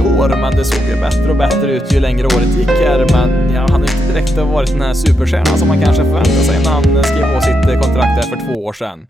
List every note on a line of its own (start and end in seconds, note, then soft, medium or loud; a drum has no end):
0.00 0.50 A#1 loud
0.00 2.38 A#2 medium
0.00 2.24 F3 medium
0.00 0.32 G#3 medium
0.00 2.25 G#3 medium
0.00 2.26 A#3 medium
0.00 2.28 C#4 medium
0.00 2.33 F4 medium
0.00 0.34 A#4 medium
0.05 2.32 G#4 medium
0.32 1.50 G#3 medium
0.32 1.41 D#5 loud
0.52 1.09 A#1 medium
0.52 kick medium
0.72 2.38 C#4 medium
0.72 clap loud
0.72 closed hi-hat medium
1.11 1.49 A#1 loud
1.11 closed hi-hat medium
1.43 1.50 D#5 medium
1.50 2.29 G#3 medium
1.50 2.25 C#5 medium
1.50 closed hi-hat medium
1.90 3.05 F#1 medium
1.90 kick medium
1.90 closed hi-hat medium
2.28 3.08 E3 medium
2.28 3.08 F#3 medium
2.28 3.09 A3 medium
2.28 3.10 C#4 medium
2.28 clap loud
2.28 closed hi-hat medium
2.33 3.10 F#4 medium
2.68 3.17 C#4 medium
2.68 3.17 E4 medium
2.68 3.17 A4 medium
2.68 4.23 C5 loud
3.05 3.50 F1 loud
3.05 5.40 D#3 medium
3.05 5.41 F3 medium
3.05 5.45 F3 medium
3.05 kick loud
3.05 closed hi-hat medium
3.10 5.42 G#3 medium
3.10 5.43 C4 medium
3.14 5.44 F4 medium
3.48 3.67 G#1 medium
3.48 4.65 C4 medium
3.68 5.02 F1 loud
3.68 kick medium
3.87 5.54 D#4 medium
3.87 clap loud
3.87 closed hi-hat medium
4.27 closed hi-hat medium
4.67 5.54 C4 medium
4.67 closed hi-hat medium
5.06 5.67 D#2 loud
5.06 kick medium
5.06 closed hi-hat medium
5.44 6.24 D#3 medium
5.44 6.32 D#3 medium
5.44 6.24 G3 medium
5.44 6.24 A#3 medium
5.44 6.25 C#4 medium
5.44 5.83 G5 medium
5.44 clap loud
5.44 closed hi-hat medium
5.48 6.26 G4 medium
5.66 5.84 G2 medium
5.85 6.23 D#2 loud
5.85 7.07 A#3 medium
5.85 7.03 C#4 medium
5.85 6.33 G4 medium
5.85 6.22 D#5 medium
5.85 kick medium
6.20 8.55 E3 medium
6.20 8.55 G#3 medium
6.24 6.82 C#2 loud
6.24 8.55 C#3 medium
6.24 8.55 A#3 medium
6.24 8.55 C#4 medium
6.24 kick loud
6.24 closed hi-hat medium
6.24 crash medium
6.29 8.55 G#4 medium
6.64 closed hi-hat medium
6.84 7.41 C#2 medium
6.84 kick medium
7.03 8.55 E4 medium
7.03 7.24 E5 medium
7.03 clap loud
7.03 closed hi-hat medium
7.23 7.36 D#5 medium
7.35 7.43 G5 medium
7.42 7.62 C#2 medium
7.42 7.98 E5 medium
7.42 closed hi-hat medium
7.63 8.20 C#2 loud
7.63 kick medium
7.83 8.55 A#3 medium
7.83 closed hi-hat medium
8.02 8.55 G#5 loud
8.22 closed hi-hat medium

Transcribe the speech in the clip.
år, men det såg ju bättre och bättre ut ju längre året gick här, men ja, han har ju inte direkt varit den här superstjärnan som man kanske förväntade sig när han eh, skrev på sitt eh, kontrakt där för två år sedan.